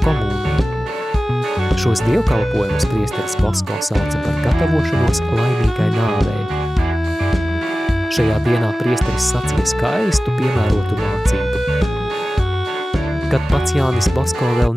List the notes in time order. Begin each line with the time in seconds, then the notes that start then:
0.02 B1 D4 F#4 A4 C#5, kick, closed hi-hat
0.17 muted clean electric guitar stroke
0.30 muted clean electric guitar stroke, open hi-hat
0.45 D2 D4 A4 C#5
0.58 B1 A4, muted clean electric guitar stroke, kick, snare, closed hi-hat
0.72 muted clean electric guitar stroke
0.86 D4 A4 C#5, open hi-hat
1.00 D4 A4 C#5
1.14 G#4, muted fingered electric bass stroke, muted clean electric guitar stroke, kick, closed hi-hat
1.29 B2, muted clean electric guitar stroke
1.42 D4 A4 C#5, open hi-hat
1.56 F#2 D4 F#4 A4 C#5
1.71 F#2, kick, snare, closed hi-hat
1.85 muted clean electric guitar stroke
1.98 A1 D4 A4 C#5, open hi-hat
2.14 muted clean electric guitar stroke
2.27 B1 D4 A4 B4 C#5, kick, closed hi-hat
2.42 muted clean electric guitar stroke
2.54 muted clean electric guitar stroke, open hi-hat
2.69 D2 D4 A4 C#5
2.82 B1 G#4, muted clean electric guitar stroke, kick, snare, closed hi-hat
2.97 muted clean electric guitar stroke
3.11 D4 F#4 A4 C#5, open hi-hat
3.24 D4 A4 C#5
3.39 F#2, kick, closed hi-hat
3.53 muted clean electric guitar stroke
3.66 D4 A4 C#5, open hi-hat
3.81 muted clean electric guitar stroke
3.94 D2 D4 A4 C#5, kick, snare, closed hi-hat
4.09 muted clean electric guitar stroke
4.23 D2, muted clean electric guitar stroke, snare, open hi-hat
4.37 D4 A4 C#5
4.51 E2 E4 F#4 G#4 D5, kick, closed hi-hat
4.65 muted clean electric guitar stroke
4.79 muted clean electric guitar stroke, open hi-hat
4.92 F#2 F#4 G#4 D5
5.07 E2 G#4, muted clean electric guitar stroke, kick, snare, closed hi-hat
5.22 muted clean electric guitar stroke
5.36 F#4 G#4 D5, open hi-hat
5.51 F#4 G#4 D5
5.64 F#4, muted fingered electric bass stroke, muted clean electric guitar stroke, kick, closed hi-hat
5.79 E3, muted clean electric guitar stroke
5.92 F#4 G#4 D5, open hi-hat
6.07 G#2 F#4 G#4 D5
6.21 G#2 F#4, kick, snare, closed hi-hat
6.36 muted clean electric guitar stroke
6.48 D2 F#4 G#4 D5, open hi-hat
6.64 muted clean electric guitar stroke
6.76 E2 E4 F#4 G#4 D5, kick, closed hi-hat
6.92 muted clean electric guitar stroke
7.04 muted clean electric guitar stroke, open hi-hat
7.19 F#2 F#4 G#4 D5
7.33 E2, muted clean electric guitar stroke, kick, snare, closed hi-hat
7.48 muted clean electric guitar stroke
7.61 F#4 G#4 D5, open hi-hat
7.74 F#4 G#4 D5
7.89 F#2, kick, closed hi-hat
8.03 muted clean electric guitar stroke
8.16 D2 F#4 G#4 D5, open hi-hat
8.31 D2, muted clean electric guitar stroke
8.45 E4 F#4 G#4 D5
8.58 muted clean electric guitar stroke
8.73 muted clean electric guitar stroke
8.86 F#4 G#4 D5
9.01 B1 D4 F#4 A4 C#5, kick, crash
9.16 muted clean electric guitar stroke
9.29 muted clean electric guitar stroke, open hi-hat
9.43 D2 D4 A4 C#5
9.57 B1 A4, muted clean electric guitar stroke, kick, snare, closed hi-hat
9.72 muted clean electric guitar stroke
9.85 D4 A4 C#5, open hi-hat
10.00 D4 A4 C#5
10.14 G#4, muted clean electric guitar stroke, muted fingered electric bass stroke, kick, closed hi-hat
10.28 B2, muted clean electric guitar stroke
10.42 D4 A4 C#5, open hi-hat
10.55 F#2 D4 F#4 A4 C#5
10.70 kick, snare, closed hi-hat
10.85 muted clean electric guitar stroke
10.97 A1 D4 A4 C#5, snare, open hi-hat
11.12 muted clean electric guitar stroke
11.25 B1 D4 A4 B4 C#5, kick, closed hi-hat
11.40 muted clean electric guitar stroke
11.53 muted clean electric guitar stroke, open hi-hat
11.67 D2 D4 A4 C#5
11.81 A1 G#4, muted clean electric guitar stroke, kick, snare, closed hi-hat
11.96 muted clean electric guitar stroke
12.10 D4 A4 C#5, open hi-hat
12.24 D4 A4 C#5
12.38 F#2 F#4, kick, closed hi-hat
12.53 muted clean electric guitar stroke
12.65 D4 A4 C#5, open hi-hat
12.80 muted clean electric guitar stroke
12.93 D2 D4 E4 A4 C#5, kick, snare, closed hi-hat
13.08 muted clean electric guitar stroke
13.21 D2, muted clean electric guitar stroke, snare, open hi-hat
13.36 D4 A4 C#5
13.49 E2 F#4 G#4 D5, kick, closed hi-hat
13.64 muted clean electric guitar stroke
13.77 muted clean electric guitar stroke, open hi-hat
13.92 F#2 F#4 G#4 D5
14.06 E2 A4, muted clean electric guitar stroke, kick, snare, closed hi-hat
14.21 muted clean electric guitar stroke
14.34 F#4 G#4 D5, open hi-hat
14.48 F#4 G#4 D5
14.62 muted fingered electric bass stroke, muted clean electric guitar stroke, kick, closed hi-hat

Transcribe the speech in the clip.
komuniju. Šos dievkalpojumus priesteris Bosko sauca par gatavošanos laimīgai nāvei. Šajā dienā priesteris sacīja skaistu, piemērotu mācību. Kad pats Jānis Bosko vēl